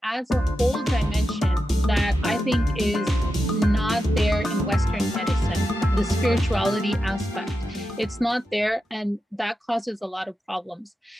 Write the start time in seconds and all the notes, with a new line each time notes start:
0.31 D2 C3 D4 F4 C5, kick, closed hi-hat
0.47 D3, closed hi-hat
0.59 D2 F3, open hi-hat, high conga
0.73 A3 D4 F4 C5, closed hi-hat
0.87 C3, kick, snare, closed hi-hat
1.01 D2 D3, closed hi-hat, low conga
1.14 C2 F3 C4 D4 A4, open hi-hat
1.29 A3, closed hi-hat, high conga, high woodblock
1.41 C3 D4 F4 A4, kick, closed hi-hat
1.57 D3, closed hi-hat, high woodblock
1.68 C2 F3 C4 D4 A4, muted clean electric guitar stroke, open hi-hat, high conga
1.84 A3, closed hi-hat, high woodblock
1.97 C3, kick, snare, closed hi-hat
2.11 D2 D3 F3 C4 D4 G4, closed hi-hat
2.24 G2 F3 D4 F4 C5, open hi-hat
2.39 A3, closed hi-hat
2.52 D2 C3 D4 F4 C5, kick, closed hi-hat
2.66 D3, closed hi-hat
2.79 D2 F3, open hi-hat, high conga
2.94 A3 D4 F4 C5, closed hi-hat
3.06 C3, kick, snare, closed hi-hat
3.22 D2 D3, closed hi-hat, low conga
3.34 C2 F3 C4 D4 A4, open hi-hat
3.49 A3, open hi-hat, high conga, high woodblock
3.62 D2 C3 D4 F4 C5, kick, closed hi-hat
3.77 G2 D3, closed hi-hat
3.89 F3, muted clean electric guitar stroke, snare, open hi-hat, high conga
4.04 D2 F3 A3 C4 D4 A4, closed hi-hat
4.17 C3, kick, snare, closed hi-hat
4.32 F2 D3, closed hi-hat, high woodblock
4.44 F3 D4 F4 C5, open hi-hat, high woodblock
4.59 A3, closed hi-hat, low conga
4.72 G2 D3 A#3 F4 G4 A4 F5 A5, kick, closed hi-hat
4.87 F3, closed hi-hat
5.00 G2 G3, open hi-hat, high conga
5.14 A3 A#3 F4 A4, closed hi-hat
5.27 D3, kick, snare, closed hi-hat
5.42 G2 F3, closed hi-hat, low conga
5.55 F2 G3 A#3 F4 A4, open hi-hat
5.69 A3, closed hi-hat, high conga, high woodblock
5.81 D3 A#3 F4 A4, kick, closed hi-hat
5.97 F3, closed hi-hat, high woodblock
6.09 F2 G3 A#3 F4 A4, muted clean electric guitar stroke, open hi-hat, high conga
6.25 A3, closed hi-hat, high woodblock
6.37 D3, kick, snare, closed hi-hat
6.51 G2 F3 G3 A#3 F4 G4, closed hi-hat
6.64 C3 G3 A#3 F4 A4, open hi-hat
6.80 A3, closed hi-hat
6.91 G2 D3 A#3 F4 A#4 G5, kick, closed hi-hat
7.08 F3, closed hi-hat
7.20 G2 G3, open hi-hat, high conga
7.33 A3 A#3 F4 A4, closed hi-hat
7.47 D3, kick, snare, closed hi-hat
7.62 G2 F3, closed hi-hat, low conga
7.74 F2 G3 A#3 F4 A4, open hi-hat
7.89 A3, open hi-hat, high conga, high woodblock
8.02 G2 D3 A#3 F4 A4, kick, closed hi-hat
8.17 C3 F3, closed hi-hat
8.29 D3, muted clean electric guitar stroke, snare, open hi-hat, high conga
8.44 G2 G3 A#3 D4 F4 A5, closed hi-hat
8.57 G3, kick, snare, closed hi-hat
8.72 G3, closed hi-hat, low conga, high woodblock
8.84 G2 D3 A#3 F4 A4, open hi-hat, high woodblock
8.99 G1 G3, closed hi-hat, low conga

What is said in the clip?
adds a whole dimension that I think is not there in Western medicine. The spirituality aspect, it's not there, and that causes a lot of problems.